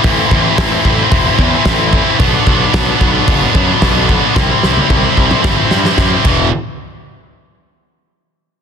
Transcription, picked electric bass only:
\new Staff \with { instrumentName = "Picked electric bass" } { \clef bass \time 4/4 \key b \phrygian \tempo 4 = 111 a,,8 a,,8 a,,8 a,,8 e,,8 e,8 a,,4 | b,,8 b,,8 b,,8 b,,8 fis,,8 fis,8 b,,4 | c,8 c,8 c,8 c,8 g,,8 g,8 fis,8 e,,8 | r1 | }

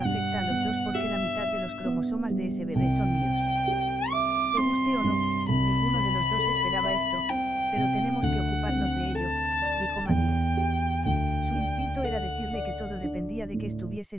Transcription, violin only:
\new Staff \with { instrumentName = "Violin" } { \time 3/4 \key e \minor \tempo 4 = 65 fis''4 e''4 r4 | \key d \mixolydian g''4. d'''8 c'''4 | b''2 g''4 | fis''4 a''4 g''4 |
g''4 fis''4 r4 | }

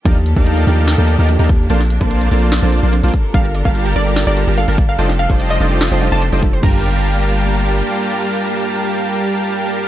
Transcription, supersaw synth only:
\new Staff \with { instrumentName = "Supersaw synth" } { \time 4/4 \key g \minor \tempo 4 = 146 <ees' bes' d'' f'' g'' a''>16 r8 <ees' bes' d'' f'' g'' a''>8. <ees' bes' d'' f'' g'' a''>8. <ees' bes' d'' f'' g'' a''>8 <ees' bes' d'' f'' g'' a''>16 r16 <ees' bes' d'' f'' g'' a''>16 r8 | <bes f' c'' d'' a''>16 r8 <bes f' c'' d'' a''>8. <bes f' c'' d'' a''>8. <bes f' c'' d'' a''>8 <bes f' c'' d'' a''>16 r16 <bes f' c'' d'' a''>16 r8 | <g g' bes' f'' a''>16 r8 <g g' bes' f'' a''>8. <g g' bes' f'' a''>8. <g g' bes' f'' a''>8 <g g' bes' f'' a''>16 r16 <g g' bes' f'' a''>16 r8 | <f' c'' d'' ees'' g'' a''>16 r8 <f' c'' d'' ees'' g'' a''>8. <f' c'' d'' ees'' g'' a''>8. <f' c'' d'' ees'' g'' a''>8 <f' c'' d'' ees'' g'' a''>16 r16 <f' c'' d'' ees'' g'' a''>16 r8 |
<g g' bes' f'' a''>1~ | <g g' bes' f'' a''>1 | }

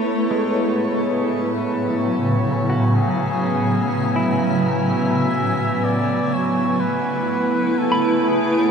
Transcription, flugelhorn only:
\new Staff \with { instrumentName = "Flugelhorn" } { \time 3/4 \key fis \minor \tempo 4 = 62 r8 fis'8 gis'8 b'8 cis''4 | gis'4. r8 e''4 | d''8 cis''8 b'4 a'8 gis'8 | }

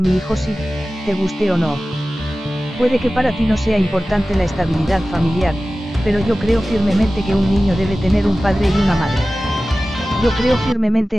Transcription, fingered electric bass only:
\new Staff \with { instrumentName = "Fingered electric bass" } { \clef bass \time 4/4 \key g \mixolydian \tempo 4 = 112 d,16 r16 c,16 r16 d,8 r2 d8 | d,16 r16 d8 r8 f,8. d,16 c,16 g,8 r16 g,,8 | g,,16 r16 e,,16 r16 g,,8 r2 g,8 | g,,16 r16 g,8 r8 b,,8. g,,16 e,,16 b,,8 r16 c,8 |
d,8. a,,8 r16 d,16 r16 d,8 r16 d,8 r16 a,,16 r16 | }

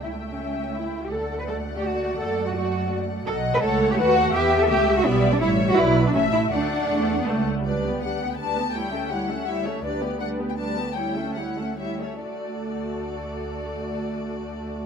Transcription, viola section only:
\new Staff \with { instrumentName = "Viola section" } { \time 3/4 \key d \major \tempo 4 = 164 a2. | a2.~ | a2. | fis4 a2 |
b4 a4 g4 | g4 fis4 a4 | a4 a8. b16 a8. g16 | <g d'>8 b8 <g d'>8 b8 <g d'>8 b8 |
<g e'>8 <a cis'>8 <g e'>8 <a cis'>8 <g e'>8 <a cis'>8 | <g d'>8 b8 <g d'>8 b8 <g d'>8 b8 | <g e'>8 <a cis'>8 <g e'>8 <a cis'>8 <g e'>8 <a cis'>8 | <a fis'>2.~ |
<a fis'>2. | }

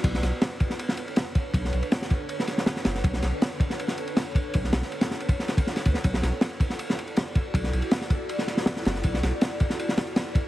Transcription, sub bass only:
\new Staff \with { instrumentName = "Sub bass" } { \clef bass \time 4/4 \key b \minor \tempo 4 = 160 b,,8 b,,8 r2. | b,,8 b,,8 r2 r8 fis,,8 | b,,8 b,,8 r2. | b,,8 b,,8 r2 r8 d,8 |
b,,8 b,,8 r2. | b,,8 b,,8 r2 r8 fis,,8 | b,,8 b,,8 r2. | }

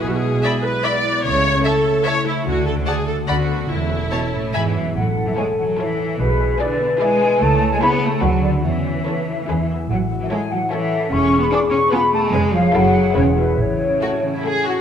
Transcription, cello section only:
\new Staff \with { instrumentName = "Cello section" } { \clef bass \time 3/4 \key a \major \tempo 4 = 147 << { b,4 r2 | cis4 r2 | d4 r4 d4 | e,4 r4 e4 |
fis8. e16 gis8 fis8 e4 | b,4 d4 gis4 | a8. gis16 b8 a8 fis8 d8 | e2~ e8 r8 |
fis8. e16 gis8 fis8 e4 | cis'8. b16 d'8 cis'8 b8 a8 | gis8 eis8 fis4 cis8 b,8 | cis2 r4 | } \\ { r2. | r2. | r2. | r4 b,8 a,8 gis,8 fis,8 |
r2. | r2. | r2. | r2. |
r2. | r2. | r2. | r2. | } >> }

